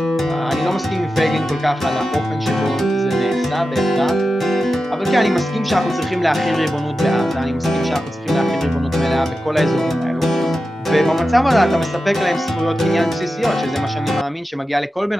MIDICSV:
0, 0, Header, 1, 2, 480
1, 0, Start_track
1, 0, Key_signature, 2, "major"
1, 0, Tempo, 322754
1, 287, Time_signature, 4, 2, 24, 8
1, 21136, End_track
2, 0, Start_track
2, 0, Title_t, "Steel-string acoustic guitar"
2, 0, Program_c, 0, 25
2, 0, Note_on_c, 0, 52, 87
2, 266, Note_off_c, 0, 52, 0
2, 282, Note_on_c, 0, 50, 92
2, 740, Note_off_c, 0, 50, 0
2, 758, Note_on_c, 0, 50, 84
2, 774, Note_on_c, 0, 57, 84
2, 776, Note_on_c, 0, 60, 80
2, 786, Note_on_c, 0, 66, 84
2, 1039, Note_off_c, 0, 66, 0
2, 1051, Note_off_c, 0, 50, 0
2, 1057, Note_on_c, 0, 66, 60
2, 1059, Note_off_c, 0, 57, 0
2, 1060, Note_off_c, 0, 60, 0
2, 1080, Note_on_c, 0, 60, 50
2, 1237, Note_off_c, 0, 66, 0
2, 1249, Note_off_c, 0, 60, 0
2, 1249, Note_on_c, 0, 45, 88
2, 1723, Note_on_c, 0, 50, 86
2, 1736, Note_on_c, 0, 57, 97
2, 1740, Note_on_c, 0, 60, 83
2, 1748, Note_on_c, 0, 66, 92
2, 2003, Note_off_c, 0, 66, 0
2, 2015, Note_off_c, 0, 50, 0
2, 2021, Note_on_c, 0, 66, 60
2, 2022, Note_off_c, 0, 57, 0
2, 2024, Note_off_c, 0, 60, 0
2, 2046, Note_on_c, 0, 60, 46
2, 2177, Note_off_c, 0, 45, 0
2, 2201, Note_off_c, 0, 66, 0
2, 2211, Note_on_c, 0, 50, 93
2, 2213, Note_off_c, 0, 60, 0
2, 2663, Note_off_c, 0, 50, 0
2, 2681, Note_on_c, 0, 50, 73
2, 2695, Note_on_c, 0, 57, 83
2, 2700, Note_on_c, 0, 60, 95
2, 2710, Note_on_c, 0, 66, 83
2, 2965, Note_off_c, 0, 66, 0
2, 2976, Note_off_c, 0, 50, 0
2, 2983, Note_off_c, 0, 57, 0
2, 2983, Note_on_c, 0, 66, 60
2, 2985, Note_off_c, 0, 60, 0
2, 3007, Note_on_c, 0, 60, 48
2, 3163, Note_off_c, 0, 66, 0
2, 3175, Note_off_c, 0, 60, 0
2, 3177, Note_on_c, 0, 45, 87
2, 3656, Note_on_c, 0, 50, 79
2, 3663, Note_on_c, 0, 57, 89
2, 3670, Note_on_c, 0, 60, 92
2, 3675, Note_on_c, 0, 66, 91
2, 3932, Note_off_c, 0, 66, 0
2, 3945, Note_off_c, 0, 50, 0
2, 3948, Note_off_c, 0, 57, 0
2, 3950, Note_on_c, 0, 66, 64
2, 3952, Note_off_c, 0, 60, 0
2, 3979, Note_on_c, 0, 60, 53
2, 4103, Note_off_c, 0, 45, 0
2, 4128, Note_off_c, 0, 66, 0
2, 4143, Note_off_c, 0, 60, 0
2, 4146, Note_on_c, 0, 55, 88
2, 4600, Note_off_c, 0, 55, 0
2, 4618, Note_on_c, 0, 55, 82
2, 4635, Note_on_c, 0, 59, 76
2, 4645, Note_on_c, 0, 65, 78
2, 4907, Note_off_c, 0, 55, 0
2, 4911, Note_off_c, 0, 65, 0
2, 4915, Note_off_c, 0, 59, 0
2, 4929, Note_on_c, 0, 65, 66
2, 4957, Note_on_c, 0, 59, 56
2, 5099, Note_off_c, 0, 65, 0
2, 5113, Note_off_c, 0, 59, 0
2, 5115, Note_on_c, 0, 50, 86
2, 5585, Note_on_c, 0, 55, 76
2, 5601, Note_on_c, 0, 59, 101
2, 5615, Note_on_c, 0, 65, 84
2, 5867, Note_off_c, 0, 65, 0
2, 5872, Note_off_c, 0, 55, 0
2, 5880, Note_off_c, 0, 59, 0
2, 5884, Note_on_c, 0, 65, 62
2, 5913, Note_on_c, 0, 59, 53
2, 6035, Note_off_c, 0, 50, 0
2, 6058, Note_off_c, 0, 65, 0
2, 6073, Note_off_c, 0, 59, 0
2, 6074, Note_on_c, 0, 55, 100
2, 6530, Note_off_c, 0, 55, 0
2, 6548, Note_on_c, 0, 55, 84
2, 6562, Note_on_c, 0, 59, 89
2, 6571, Note_on_c, 0, 65, 93
2, 6835, Note_off_c, 0, 55, 0
2, 6835, Note_off_c, 0, 65, 0
2, 6842, Note_off_c, 0, 59, 0
2, 6853, Note_on_c, 0, 65, 56
2, 6881, Note_on_c, 0, 59, 51
2, 7024, Note_off_c, 0, 65, 0
2, 7038, Note_off_c, 0, 59, 0
2, 7039, Note_on_c, 0, 50, 97
2, 7512, Note_on_c, 0, 55, 84
2, 7531, Note_on_c, 0, 59, 90
2, 7541, Note_on_c, 0, 65, 100
2, 7788, Note_off_c, 0, 65, 0
2, 7798, Note_off_c, 0, 55, 0
2, 7806, Note_on_c, 0, 65, 63
2, 7808, Note_off_c, 0, 59, 0
2, 7836, Note_on_c, 0, 59, 51
2, 7960, Note_off_c, 0, 50, 0
2, 7982, Note_off_c, 0, 65, 0
2, 7997, Note_off_c, 0, 59, 0
2, 7998, Note_on_c, 0, 50, 94
2, 8447, Note_off_c, 0, 50, 0
2, 8465, Note_on_c, 0, 50, 83
2, 8477, Note_on_c, 0, 57, 91
2, 8484, Note_on_c, 0, 60, 80
2, 8494, Note_on_c, 0, 66, 88
2, 8755, Note_off_c, 0, 66, 0
2, 8756, Note_off_c, 0, 50, 0
2, 8762, Note_off_c, 0, 57, 0
2, 8765, Note_off_c, 0, 60, 0
2, 8773, Note_on_c, 0, 66, 63
2, 8799, Note_on_c, 0, 60, 53
2, 8947, Note_off_c, 0, 66, 0
2, 8955, Note_on_c, 0, 45, 90
2, 8959, Note_off_c, 0, 60, 0
2, 9424, Note_on_c, 0, 50, 75
2, 9440, Note_on_c, 0, 57, 91
2, 9448, Note_on_c, 0, 60, 92
2, 9452, Note_on_c, 0, 66, 93
2, 9711, Note_off_c, 0, 66, 0
2, 9717, Note_off_c, 0, 50, 0
2, 9725, Note_off_c, 0, 57, 0
2, 9729, Note_off_c, 0, 60, 0
2, 9729, Note_on_c, 0, 66, 62
2, 9756, Note_on_c, 0, 60, 49
2, 9880, Note_off_c, 0, 45, 0
2, 9906, Note_off_c, 0, 66, 0
2, 9919, Note_off_c, 0, 60, 0
2, 9920, Note_on_c, 0, 45, 86
2, 10388, Note_on_c, 0, 52, 85
2, 10402, Note_on_c, 0, 55, 81
2, 10412, Note_on_c, 0, 61, 93
2, 10421, Note_on_c, 0, 64, 82
2, 10675, Note_off_c, 0, 64, 0
2, 10680, Note_off_c, 0, 52, 0
2, 10687, Note_off_c, 0, 55, 0
2, 10692, Note_off_c, 0, 61, 0
2, 10693, Note_on_c, 0, 64, 59
2, 10722, Note_on_c, 0, 61, 52
2, 10843, Note_off_c, 0, 45, 0
2, 10869, Note_off_c, 0, 64, 0
2, 10871, Note_on_c, 0, 40, 93
2, 10883, Note_off_c, 0, 61, 0
2, 11358, Note_on_c, 0, 52, 89
2, 11369, Note_on_c, 0, 55, 88
2, 11375, Note_on_c, 0, 61, 86
2, 11384, Note_on_c, 0, 64, 99
2, 11629, Note_off_c, 0, 64, 0
2, 11645, Note_off_c, 0, 52, 0
2, 11646, Note_on_c, 0, 64, 67
2, 11651, Note_off_c, 0, 55, 0
2, 11654, Note_off_c, 0, 61, 0
2, 11676, Note_on_c, 0, 61, 47
2, 11799, Note_off_c, 0, 40, 0
2, 11826, Note_off_c, 0, 64, 0
2, 11831, Note_on_c, 0, 45, 90
2, 11841, Note_off_c, 0, 61, 0
2, 12309, Note_on_c, 0, 52, 82
2, 12318, Note_on_c, 0, 55, 74
2, 12325, Note_on_c, 0, 61, 87
2, 12338, Note_on_c, 0, 64, 76
2, 12598, Note_off_c, 0, 64, 0
2, 12601, Note_off_c, 0, 52, 0
2, 12605, Note_off_c, 0, 55, 0
2, 12609, Note_off_c, 0, 61, 0
2, 12616, Note_on_c, 0, 64, 68
2, 12642, Note_on_c, 0, 61, 53
2, 12759, Note_off_c, 0, 45, 0
2, 12791, Note_off_c, 0, 64, 0
2, 12802, Note_on_c, 0, 40, 84
2, 12804, Note_off_c, 0, 61, 0
2, 13269, Note_on_c, 0, 52, 91
2, 13280, Note_on_c, 0, 55, 80
2, 13288, Note_on_c, 0, 61, 96
2, 13298, Note_on_c, 0, 64, 98
2, 13553, Note_off_c, 0, 64, 0
2, 13561, Note_off_c, 0, 52, 0
2, 13567, Note_off_c, 0, 55, 0
2, 13571, Note_off_c, 0, 61, 0
2, 13571, Note_on_c, 0, 64, 60
2, 13596, Note_on_c, 0, 61, 48
2, 13724, Note_off_c, 0, 40, 0
2, 13748, Note_off_c, 0, 64, 0
2, 13761, Note_off_c, 0, 61, 0
2, 13767, Note_on_c, 0, 45, 83
2, 14233, Note_on_c, 0, 52, 77
2, 14244, Note_on_c, 0, 55, 85
2, 14249, Note_on_c, 0, 61, 81
2, 14260, Note_on_c, 0, 64, 93
2, 14520, Note_off_c, 0, 64, 0
2, 14522, Note_off_c, 0, 52, 0
2, 14528, Note_off_c, 0, 55, 0
2, 14531, Note_off_c, 0, 61, 0
2, 14538, Note_on_c, 0, 64, 56
2, 14564, Note_on_c, 0, 61, 58
2, 14686, Note_off_c, 0, 45, 0
2, 14711, Note_off_c, 0, 64, 0
2, 14724, Note_off_c, 0, 61, 0
2, 14730, Note_on_c, 0, 40, 94
2, 15192, Note_on_c, 0, 52, 93
2, 15203, Note_on_c, 0, 55, 89
2, 15211, Note_on_c, 0, 61, 95
2, 15216, Note_on_c, 0, 64, 108
2, 15473, Note_off_c, 0, 64, 0
2, 15481, Note_off_c, 0, 52, 0
2, 15486, Note_off_c, 0, 55, 0
2, 15490, Note_off_c, 0, 61, 0
2, 15491, Note_on_c, 0, 64, 61
2, 15512, Note_on_c, 0, 61, 46
2, 15646, Note_off_c, 0, 40, 0
2, 15667, Note_off_c, 0, 64, 0
2, 15672, Note_on_c, 0, 45, 86
2, 15677, Note_off_c, 0, 61, 0
2, 16140, Note_on_c, 0, 52, 93
2, 16147, Note_on_c, 0, 55, 86
2, 16155, Note_on_c, 0, 61, 88
2, 16167, Note_on_c, 0, 64, 91
2, 16419, Note_off_c, 0, 64, 0
2, 16434, Note_off_c, 0, 52, 0
2, 16437, Note_off_c, 0, 55, 0
2, 16437, Note_on_c, 0, 64, 58
2, 16441, Note_off_c, 0, 61, 0
2, 16466, Note_on_c, 0, 61, 47
2, 16595, Note_off_c, 0, 45, 0
2, 16618, Note_off_c, 0, 64, 0
2, 16627, Note_on_c, 0, 40, 90
2, 16633, Note_off_c, 0, 61, 0
2, 17108, Note_on_c, 0, 52, 81
2, 17110, Note_on_c, 0, 55, 83
2, 17120, Note_on_c, 0, 61, 89
2, 17128, Note_on_c, 0, 64, 95
2, 17385, Note_off_c, 0, 64, 0
2, 17396, Note_off_c, 0, 52, 0
2, 17397, Note_off_c, 0, 55, 0
2, 17401, Note_off_c, 0, 61, 0
2, 17402, Note_on_c, 0, 64, 62
2, 17433, Note_on_c, 0, 61, 53
2, 17551, Note_off_c, 0, 40, 0
2, 17579, Note_off_c, 0, 64, 0
2, 17585, Note_on_c, 0, 50, 91
2, 17595, Note_off_c, 0, 61, 0
2, 18042, Note_off_c, 0, 50, 0
2, 18060, Note_on_c, 0, 50, 84
2, 18071, Note_on_c, 0, 57, 89
2, 18081, Note_on_c, 0, 60, 81
2, 18087, Note_on_c, 0, 66, 89
2, 18344, Note_off_c, 0, 66, 0
2, 18350, Note_off_c, 0, 50, 0
2, 18355, Note_off_c, 0, 57, 0
2, 18360, Note_off_c, 0, 60, 0
2, 18362, Note_on_c, 0, 66, 57
2, 18385, Note_on_c, 0, 60, 53
2, 18537, Note_off_c, 0, 66, 0
2, 18548, Note_off_c, 0, 60, 0
2, 18558, Note_on_c, 0, 45, 90
2, 19018, Note_on_c, 0, 52, 83
2, 19034, Note_on_c, 0, 55, 86
2, 19037, Note_on_c, 0, 61, 93
2, 19045, Note_on_c, 0, 64, 97
2, 19300, Note_off_c, 0, 64, 0
2, 19306, Note_off_c, 0, 52, 0
2, 19314, Note_off_c, 0, 55, 0
2, 19316, Note_off_c, 0, 61, 0
2, 19317, Note_on_c, 0, 64, 70
2, 19347, Note_on_c, 0, 61, 48
2, 19471, Note_off_c, 0, 45, 0
2, 19492, Note_off_c, 0, 64, 0
2, 19506, Note_on_c, 0, 50, 92
2, 19507, Note_off_c, 0, 61, 0
2, 19955, Note_off_c, 0, 50, 0
2, 19973, Note_on_c, 0, 50, 87
2, 19989, Note_on_c, 0, 57, 83
2, 19993, Note_on_c, 0, 60, 83
2, 20000, Note_on_c, 0, 66, 95
2, 20253, Note_off_c, 0, 66, 0
2, 20261, Note_off_c, 0, 50, 0
2, 20269, Note_off_c, 0, 57, 0
2, 20271, Note_off_c, 0, 60, 0
2, 20271, Note_on_c, 0, 66, 60
2, 20301, Note_on_c, 0, 60, 51
2, 20446, Note_off_c, 0, 66, 0
2, 20459, Note_on_c, 0, 45, 95
2, 20462, Note_off_c, 0, 60, 0
2, 20922, Note_on_c, 0, 50, 84
2, 20932, Note_on_c, 0, 57, 95
2, 20940, Note_on_c, 0, 60, 97
2, 20946, Note_on_c, 0, 66, 93
2, 21136, Note_off_c, 0, 45, 0
2, 21136, Note_off_c, 0, 50, 0
2, 21136, Note_off_c, 0, 57, 0
2, 21136, Note_off_c, 0, 60, 0
2, 21136, Note_off_c, 0, 66, 0
2, 21136, End_track
0, 0, End_of_file